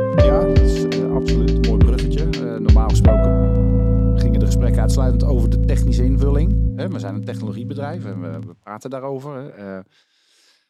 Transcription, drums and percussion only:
0.19 kick, closed hi-hat
0.56 kick, closed hi-hat
0.76 closed hi-hat
0.92 closed hi-hat
1.28 closed hi-hat
1.48 closed hi-hat
1.64 closed hi-hat
1.81 kick
1.98 closed hi-hat
2.18 closed hi-hat
2.33 closed hi-hat
2.69 kick, closed hi-hat
2.90 closed hi-hat
3.05 kick

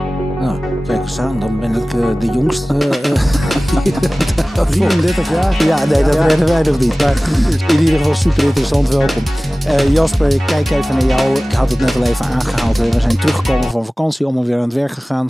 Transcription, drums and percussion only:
2.81 snare
2.93 snare
3.04 snare
3.16 kick, closed hi-hat, ride
3.33 closed hi-hat, ride, tambourine
3.51 snare, closed hi-hat, ride
3.60 tambourine
3.68 kick, snare, closed hi-hat, ride, tambourine
3.77 ride
3.86 closed hi-hat, ride
3.95 tambourine
4.03 closed hi-hat, ride, tambourine
4.12 cross-stick, snare
4.21 snare, closed hi-hat, ride
4.29 kick, snare
4.38 cross-stick, closed hi-hat, ride, tambourine
4.47 snare
4.55 kick, closed hi-hat, ride
4.73 closed hi-hat, ride, tambourine
4.90 snare, closed hi-hat, ride
4.99 cross-stick, tambourine
5.08 kick, closed hi-hat, ride, tambourine
5.25 closed hi-hat, ride
5.34 tambourine
5.43 kick, closed hi-hat, ride, tambourine
5.52 snare
5.60 snare, closed hi-hat, open hi-hat
5.69 cross-stick
5.78 cross-stick, snare, closed hi-hat, ride, tambourine
5.86 ride
5.95 kick, closed hi-hat, ride
6.12 closed hi-hat, ride, tambourine
6.30 snare, closed hi-hat, ride
6.39 tambourine
6.47 kick, snare, closed hi-hat, ride, tambourine
6.56 ride
6.65 closed hi-hat, ride
6.74 tambourine
6.82 closed hi-hat, ride, tambourine
6.91 cross-stick, snare
7.00 snare, closed hi-hat, ride
7.08 kick, snare
7.17 cross-stick, closed hi-hat, ride, tambourine
7.26 snare
7.35 kick, closed hi-hat, ride
7.52 closed hi-hat, ride, tambourine
7.69 snare, closed hi-hat, ride
7.78 cross-stick, tambourine
7.87 kick, closed hi-hat, ride, tambourine
8.04 closed hi-hat, ride
8.13 tambourine
8.22 kick, closed hi-hat, ride, tambourine
8.30 snare
8.39 snare, closed hi-hat, open hi-hat
8.48 cross-stick
8.57 cross-stick, snare, closed hi-hat, ride, tambourine
8.74 kick, closed hi-hat, ride
8.92 closed hi-hat, ride, tambourine
9.09 snare, closed hi-hat, ride
9.18 tambourine
9.26 kick, snare, closed hi-hat, ride, tambourine
9.35 ride
9.44 closed hi-hat, ride
9.53 tambourine
9.61 closed hi-hat, ride, tambourine
9.70 cross-stick, snare
9.79 snare, closed hi-hat, ride
9.88 kick, snare
9.96 cross-stick, closed hi-hat, ride, tambourine
10.05 snare
10.14 kick, closed hi-hat, ride
10.31 closed hi-hat, ride, tambourine
10.48 snare, closed hi-hat, ride
10.57 cross-stick, tambourine
10.66 kick, closed hi-hat, ride, tambourine
10.83 closed hi-hat, ride
10.92 tambourine
11.01 kick, closed hi-hat, ride, tambourine
11.10 snare
11.18 snare, closed hi-hat, open hi-hat
11.27 cross-stick
11.36 cross-stick, snare, closed hi-hat, ride, tambourine
11.45 ride
11.53 kick, closed hi-hat, ride
11.71 closed hi-hat, ride, tambourine
11.88 snare, closed hi-hat, ride
11.97 tambourine
12.06 kick, snare, closed hi-hat, ride, tambourine
12.14 ride
12.23 closed hi-hat, ride
12.32 tambourine
12.40 closed hi-hat, ride, tambourine
12.49 cross-stick, snare
12.58 snare, closed hi-hat, ride
12.67 kick, snare
12.75 cross-stick, closed hi-hat, ride, tambourine
12.84 snare
12.93 kick, closed hi-hat, ride
13.10 cross-stick, closed hi-hat, ride, tambourine
13.28 snare, closed hi-hat, ride
13.36 cross-stick, tambourine
13.45 kick, closed hi-hat, ride, tambourine
13.63 closed hi-hat, ride

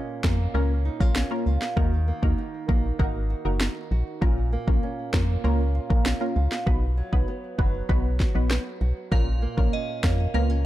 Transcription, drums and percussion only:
0.24 kick, snare
1.00 kick
1.16 snare
1.62 snare
1.77 kick
2.23 kick
2.69 kick
3.00 kick
3.61 snare
4.22 kick
4.68 kick
5.14 kick, snare
5.90 kick
6.06 snare
6.52 snare
6.67 kick
7.13 kick
7.59 kick
7.89 kick
8.20 kick, snare
8.51 cross-stick, snare
9.12 kick
9.58 kick
10.04 kick, snare

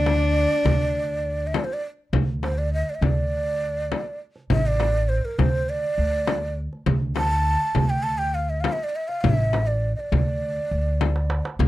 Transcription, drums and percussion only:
0.06 darbuka tek, frame drum
0.66 frame drum, darbuka dum
0.80 darbuka ka
1.25 darbuka ka
1.54 darbuka tek, frame drum
2.13 frame drum, darbuka dum
2.29 darbuka ka
2.43 darbuka tek, frame drum
3.02 frame drum, darbuka dum
3.92 darbuka tek, frame drum
4.36 darbuka ka
4.50 frame drum, darbuka dum
4.65 darbuka ka
4.80 darbuka tek, frame drum
5.39 darbuka dum, frame drum
6.27 darbuka tek, frame drum
6.73 darbuka ka
6.86 frame drum, darbuka dum
7.02 darbuka ka
7.16 darbuka tek, frame drum
7.75 frame drum, darbuka dum
8.64 darbuka tek, frame drum
9.09 darbuka ka
9.24 darbuka dum, frame drum
9.39 darbuka ka
9.53 darbuka tek, frame drum
9.99 darbuka ka
10.12 frame drum, darbuka dum
10.72 darbuka ka
11.01 darbuka tek, frame drum
11.16 darbuka ka
11.30 darbuka tek
11.45 darbuka ka
11.60 darbuka dum, frame drum

